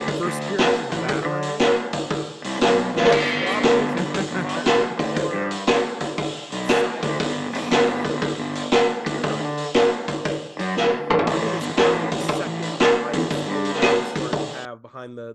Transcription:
0.08 kick loud
0.08 open hi-hat medium
0.25 0.47 D2 medium
0.41 open hi-hat soft
0.58 snare loud
0.58 open hi-hat medium
0.92 1.07 A1 loud
0.92 kick medium
0.92 open hi-hat medium
1.08 kick loud
1.08 open hi-hat medium
1.25 1.48 D3 medium
1.43 open hi-hat medium
1.59 snare loud
1.59 open hi-hat medium
1.93 kick medium
1.93 open hi-hat medium
2.10 kick loud
2.10 open hi-hat medium
2.44 2.60 C2 medium
2.44 open hi-hat medium
2.61 2.92 B1 medium
2.61 snare loud
2.61 open hi-hat medium
2.94 3.10 A1 medium
2.94 snare medium
3.04 snare medium
3.12 3.42 G1 medium
3.12 kick loud
3.12 open hi-hat medium
3.12 crash medium
3.46 3.53 F1 medium
3.46 open hi-hat soft
3.53 3.61 G1 medium
3.63 3.92 G1 medium
3.63 snare loud
3.63 open hi-hat medium
3.97 kick medium
3.97 open hi-hat medium
4.04 4.12 G1 medium
4.14 kick loud
4.14 open hi-hat medium
4.30 4.53 G1 medium
4.49 open hi-hat medium
4.66 snare loud
4.66 open hi-hat medium
4.99 5.14 D2 loud
4.99 kick medium
4.99 open hi-hat medium
5.17 kick loud
5.17 open hi-hat medium
5.33 5.55 G2 medium
5.51 open hi-hat medium
5.67 snare loud
5.67 open hi-hat medium
6.00 kick medium
6.00 open hi-hat medium
6.18 kick loud
6.18 open hi-hat medium
6.52 6.67 B1 medium
6.52 open hi-hat medium
6.69 snare loud
6.69 open hi-hat medium
7.03 7.18 D2 medium
7.03 kick medium
7.03 open hi-hat medium
7.20 7.49 G1 loud
7.20 kick loud
7.20 open hi-hat medium
7.52 7.60 F1 loud
7.52 open hi-hat medium
7.62 7.69 G1 medium
7.70 8.00 G1 medium
7.70 snare loud
7.70 open hi-hat medium
8.05 kick medium
8.05 open hi-hat medium
8.12 8.20 G1 medium
8.22 kick loud
8.22 open hi-hat medium
8.38 8.60 G1 medium
8.55 open hi-hat medium
8.72 snare loud
8.72 open hi-hat medium
9.06 9.14 D2 loud
9.06 kick medium
9.06 open hi-hat medium
9.23 9.38 D2 loud
9.23 kick loud
9.23 open hi-hat medium
9.40 9.62 D3 medium
9.57 open hi-hat medium
9.74 snare loud
9.74 open hi-hat medium
10.08 kick medium
10.08 open hi-hat medium
10.25 kick loud
10.25 open hi-hat medium
10.59 10.74 F#2 medium
10.59 open hi-hat medium
10.77 snare medium
11.10 11.25 A1 medium
11.10 mid tom medium
11.19 floor tom medium
11.27 11.56 A1 loud
11.27 kick loud
11.27 open hi-hat medium
11.60 11.67 G1 medium
11.60 open hi-hat medium
11.68 11.75 A1 medium
11.76 12.06 A1 medium
11.76 snare loud
11.76 open hi-hat medium
12.12 kick medium
12.12 open hi-hat medium
12.20 12.27 A1 medium
12.28 kick loud
12.28 open hi-hat medium
12.45 12.68 A1 medium
12.62 open hi-hat medium
12.80 snare loud
12.80 open hi-hat medium
13.13 13.21 E2 loud
13.13 kick medium
13.13 open hi-hat medium
13.30 13.45 G1 loud
13.30 kick loud
13.30 open hi-hat medium
13.47 13.69 G2 medium
13.65 open hi-hat medium
13.74 snare soft
13.82 snare loud
13.82 open hi-hat medium
14.16 kick loud
14.16 open hi-hat medium
14.33 kick loud
14.33 open hi-hat medium

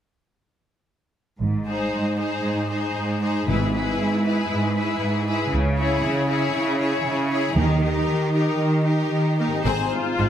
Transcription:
1.41 1.84 G#1 soft
1.41 1.87 G#2 soft
1.66 2.17 D#4 soft
1.66 2.17 G#4 soft
1.66 2.17 C5 soft
1.94 2.39 G#2 soft
2.18 2.69 D#4 soft
2.18 2.68 G#4 soft
2.18 2.69 C5 soft
2.45 2.90 G#2 soft
2.70 3.20 D#4 soft
2.70 3.20 G#4 soft
2.70 3.20 C5 soft
2.97 3.42 G#2 soft
3.21 3.47 D#4 soft
3.21 3.47 G#4 soft
3.21 3.47 C5 soft
3.48 3.91 G#1 soft
3.48 3.93 G#2 medium
3.48 4.21 G#2 soft
3.48 3.73 E4 soft
3.48 3.73 G#4 soft
3.48 3.71 B4 soft
3.72 4.24 E4 soft
3.72 4.24 G#4 soft
3.72 4.23 B4 soft
3.99 4.44 G#2 soft
4.24 4.75 E4 soft
4.24 4.75 G#4 soft
4.24 4.74 B4 soft
4.51 4.95 G#2 medium
4.76 5.26 E4 soft
4.76 5.26 G#4 soft
4.76 5.25 B4 soft
5.01 5.46 G#2 soft
5.26 5.52 E4 soft
5.26 5.52 G#4 soft
5.26 5.51 B4 soft
5.52 5.95 C#2 soft
5.52 5.97 C#3 medium
5.76 6.28 E4 soft
5.76 6.27 G#4 soft
5.76 6.27 C#5 soft
6.04 6.48 C#3 medium
6.28 6.79 E4 soft
6.28 6.79 G#4 soft
6.28 6.78 C#5 soft
6.55 6.99 C#3 medium
6.79 7.30 E4 soft
6.79 7.30 G#4 soft
6.79 7.28 C#5 soft
7.06 7.50 C#3 medium
7.29 7.56 E4 soft
7.29 7.56 G#4 soft
7.29 7.55 C#5 soft
7.55 7.99 D#2 soft
7.55 8.01 D#3 medium
7.55 8.29 D#3 soft
7.55 7.81 D#4 soft
7.55 7.81 G4 soft
7.55 7.81 A#4 soft
7.82 8.32 D#4 soft
7.82 8.32 G4 soft
7.82 8.31 A#4 soft
8.07 8.53 D#3 soft
8.33 8.84 D#4 soft
8.33 8.83 G4 soft
8.33 8.84 A#4 soft
8.59 9.05 D#3 soft
8.84 9.37 D#4 soft
8.84 9.37 G4 soft
8.84 9.37 A#4 soft
9.12 9.59 D#3 soft
9.38 9.46 A#3 soft
9.38 9.65 D#4 soft
9.38 9.65 G4 soft
9.38 9.65 A#4 soft
9.47 10.29 G#2 soft
9.52 10.29 C4 soft
9.56 10.29 D#4 soft
9.60 10.29 G#4 soft
9.65 9.73 G#1 soft
9.65 10.29 G#2 soft
9.65 9.73 G#2 medium
9.65 9.73 C4 medium
9.65 9.90 G#4 soft
9.65 9.90 C5 medium
9.65 10.29 C5 soft
9.92 10.29 F4 medium
10.18 10.27 G#1 soft
10.18 10.26 G#2 soft
10.18 10.26 D#4 soft
10.18 10.26 G#4 soft

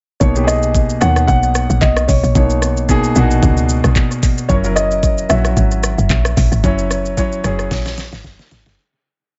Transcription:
0.20 0.97 B1 loud
0.20 0.33 B2 medium
0.20 0.33 A#3 medium
0.20 0.33 D#4 medium
0.20 0.48 C#5 loud
0.20 0.34 C#5 medium
0.20 kick loud
0.20 shaker medium
0.35 0.89 B2 medium
0.35 0.90 A#3 medium
0.35 0.90 D#4 medium
0.35 0.42 G4 medium
0.35 shaker medium
0.44 0.93 G#4 medium
0.44 1.03 D#5 loud
0.48 cross-stick medium
0.48 shaker loud
0.63 shaker soft
0.75 kick medium
0.75 shaker medium
0.90 shaker soft
1.01 1.27 D#2 loud
1.01 1.87 B2 medium
1.01 1.88 A#3 medium
1.01 1.88 D#4 medium
1.01 1.88 C#5 medium
1.01 1.26 F#5 loud
1.01 cross-stick loud
1.01 shaker medium
1.16 cross-stick medium
1.16 shaker medium
1.27 1.67 B1 loud
1.27 1.83 F#5 loud
1.27 kick loud
1.27 shaker medium
1.43 shaker medium
1.55 cross-stick loud
1.55 shaker medium
1.70 1.81 A#1 loud
1.70 shaker medium
1.81 2.07 B1 loud
1.81 2.09 D#5 medium
1.81 kick loud
1.81 clap medium
1.81 shaker medium
1.97 cross-stick loud
1.97 shaker medium
2.08 2.22 B1 loud
2.08 3.65 C#5 medium
2.08 kick loud
2.08 open hi-hat medium
2.08 shaker medium
2.23 2.35 A#1 medium
2.23 shaker medium
2.35 3.12 B1 loud
2.35 2.79 B2 medium
2.35 2.79 A#3 medium
2.35 2.80 D#4 medium
2.35 2.80 C#5 medium
2.35 kick loud
2.35 shaker medium
2.50 shaker medium
2.62 cross-stick medium
2.62 shaker loud
2.77 shaker soft
2.89 3.11 B2 loud
2.89 3.11 A#3 medium
2.89 3.11 D#4 medium
2.89 3.12 G#4 loud
2.89 kick medium
2.89 shaker medium
3.04 shaker medium
3.16 3.41 A#1 loud
3.16 4.02 B2 loud
3.16 4.02 A#3 medium
3.16 3.23 D4 medium
3.16 4.03 F#4 loud
3.16 shaker medium
3.23 4.06 D#4 medium
3.31 shaker medium
3.43 3.82 C#2 loud
3.43 kick loud
3.43 shaker medium
3.57 shaker medium
3.69 shaker medium
3.84 3.95 B1 medium
3.84 cross-stick medium
3.84 shaker medium
3.96 kick medium
3.96 clap medium
3.96 shaker medium
4.11 shaker medium
4.23 kick loud
4.23 open hi-hat medium
4.23 shaker medium
4.38 shaker medium
4.49 5.26 F#1 loud
4.49 4.61 F#3 medium
4.49 4.62 C#4 medium
4.49 4.62 E4 medium
4.49 4.62 A#4 medium
4.49 4.55 C#5 loud
4.49 kick loud
4.49 shaker medium
4.64 5.18 F#3 medium
4.64 5.18 C#4 medium
4.64 5.18 E4 medium
4.64 5.19 A#4 medium
4.64 shaker medium
4.76 5.31 D#5 loud
4.76 cross-stick medium
4.76 shaker loud
4.91 shaker soft
5.03 kick medium
5.03 shaker medium
5.18 shaker medium
5.29 5.55 A#1 medium
5.29 6.16 F#3 medium
5.29 6.16 C#4 medium
5.29 6.17 E4 medium
5.29 6.17 F#4 medium
5.29 8.20 E5 loud
5.29 cross-stick loud
5.29 shaker medium
5.45 cross-stick medium
5.45 shaker medium
5.57 5.96 G#1 loud
5.57 kick loud
5.57 shaker medium
5.71 shaker medium
5.83 cross-stick loud
5.83 shaker medium
5.98 6.10 F#1 medium
5.98 shaker medium
6.10 6.35 A#1 medium
6.10 kick medium
6.10 clap medium
6.10 shaker medium
6.25 cross-stick loud
6.25 shaker medium
6.37 6.51 A#1 loud
6.37 kick loud
6.37 open hi-hat medium
6.37 shaker medium
6.52 6.63 G#1 medium
6.52 shaker soft
6.63 7.40 F#1 loud
6.63 7.08 F#3 medium
6.63 7.08 C#4 medium
6.63 7.08 E4 medium
6.63 7.09 C#5 loud
6.63 kick loud
6.63 shaker medium
6.78 shaker medium
6.91 cross-stick medium
6.91 shaker medium
7.05 shaker soft
7.17 7.39 F#3 medium
7.17 7.40 C#4 medium
7.17 7.40 E4 medium
7.17 7.40 C#5 loud
7.17 kick medium
7.17 shaker medium
7.32 shaker medium
7.44 7.70 F#1 loud
7.44 8.30 F#3 medium
7.44 8.31 C#4 medium
7.44 8.31 E4 medium
7.44 8.31 G#4 loud
7.44 cross-stick loud
7.44 shaker medium
7.59 cross-stick medium
7.59 shaker medium
7.71 8.10 A#1 loud
7.71 kick loud
7.71 snare medium
7.71 shaker medium
7.86 snare medium
7.86 shaker medium
7.98 snare medium
7.98 shaker medium
8.13 8.24 G#1 medium
8.13 snare medium
8.13 shaker medium
8.24 8.38 F#1 loud
8.24 kick medium
8.24 snare medium
8.24 shaker medium
8.39 snare medium
8.39 shaker medium
8.51 8.65 G#1 loud
8.51 snare loud
8.51 open hi-hat medium
8.51 shaker medium
8.66 8.78 F#1 medium
8.66 snare loud
8.66 shaker soft

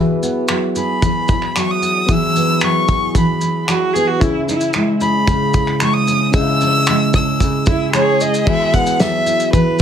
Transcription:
0.00 1.02 E3 medium
0.00 0.49 F#3 medium
0.00 0.22 B3 soft
0.00 2.04 B3 medium
0.00 2.04 F#4 medium
0.00 2.05 G#4 medium
0.00 0.75 B4 medium
0.00 2.05 E5 medium
0.22 1.81 B3 medium
0.22 shaker soft
0.48 1.55 F#3 medium
0.48 finger snap loud
0.48 shaker medium
0.75 2.89 G#4 medium
0.75 1.59 B5 medium
0.75 shaker soft
1.02 2.09 E3 medium
1.02 kick medium
1.02 shaker medium
1.28 3.42 E4 medium
1.28 kick loud
1.28 shaker medium
1.42 finger snap soft
1.56 2.61 F#3 medium
1.56 1.73 C#6 medium
1.56 finger snap loud
1.56 shaker medium
1.71 2.13 D#6 loud
1.82 2.35 B3 medium
1.82 shaker soft
2.07 3.15 E3 medium
2.07 4.16 B3 medium
2.07 4.17 F#4 medium
2.07 4.18 G#4 medium
2.07 4.18 E5 medium
2.07 kick medium
2.07 shaker medium
2.12 2.66 E6 loud
2.36 3.94 B3 medium
2.36 shaker soft
2.61 3.67 F#3 medium
2.61 3.16 C#6 loud
2.61 finger snap loud
2.61 shaker medium
2.88 5.01 G#4 medium
2.88 kick medium
2.88 shaker soft
3.15 4.22 E3 medium
3.15 3.66 B5 medium
3.15 kick medium
3.15 shaker medium
3.41 5.54 E4 medium
3.41 shaker medium
3.66 4.27 F#3 medium
3.66 3.95 F#4 medium
3.66 finger snap loud
3.66 shaker medium
3.93 4.27 B3 medium
3.93 4.09 G#4 loud
3.93 shaker soft
4.07 4.22 F#4 medium
4.20 5.26 C#3 medium
4.20 6.29 C#4 medium
4.20 4.47 E4 loud
4.20 6.30 E4 medium
4.20 6.31 G#4 medium
4.20 kick medium
4.20 shaker medium
4.24 6.31 E5 medium
4.48 6.07 C#4 medium
4.48 4.85 E4 medium
4.48 shaker soft
4.61 shaker soft
4.73 5.81 G#3 medium
4.73 finger snap loud
4.73 shaker medium
5.01 7.15 G#4 medium
5.01 5.77 B5 medium
5.01 shaker soft
5.28 6.34 C#3 medium
5.28 kick medium
5.28 shaker medium
5.54 7.68 E4 medium
5.54 kick loud
5.54 shaker medium
5.67 finger snap soft
5.80 6.88 G#3 medium
5.80 5.95 C#6 medium
5.80 finger snap loud
5.80 shaker medium
5.93 6.34 D#6 loud
6.07 6.61 C#4 medium
6.07 shaker medium
6.31 7.40 C#3 medium
6.31 8.42 C#4 medium
6.31 8.43 E4 medium
6.31 8.43 G#4 medium
6.31 7.10 E6 loud
6.31 kick loud
6.31 shaker medium
6.36 6.41 D#5 medium
6.42 8.47 E5 medium
6.61 8.20 C#4 medium
6.61 shaker soft
6.87 7.93 G#3 medium
6.87 finger snap loud
6.87 shaker medium
7.13 7.90 E6 loud
7.13 kick medium
7.13 shaker soft
7.40 8.47 C#3 medium
7.40 kick medium
7.40 shaker medium
7.66 7.92 E4 medium
7.66 9.03 E4 medium
7.66 kick loud
7.66 shaker soft
7.93 9.00 G#3 medium
7.93 8.43 G#4 loud
7.93 8.23 C#5 medium
7.93 finger snap loud
7.93 shaker medium
8.21 8.53 C#4 medium
8.21 8.49 D#5 medium
8.21 shaker medium
8.34 shaker medium
8.45 9.53 E3 medium
8.45 9.82 B3 medium
8.45 9.82 E4 medium
8.45 9.82 F#4 medium
8.45 9.82 G#4 medium
8.45 9.79 G#4 medium
8.45 8.76 E5 loud
8.45 9.82 E5 medium
8.45 kick loud
8.45 crash medium
8.74 9.82 B3 medium
8.74 9.01 F#5 loud
8.74 kick medium
8.74 shaker soft
8.86 shaker soft
9.00 9.82 F#3 medium
9.00 9.52 E5 loud
9.00 snare loud
9.00 shaker medium
9.26 9.82 E4 medium
9.26 shaker medium
9.40 shaker medium
9.53 9.82 E3 medium
9.53 9.82 B4 medium
9.53 kick medium
9.53 shaker medium

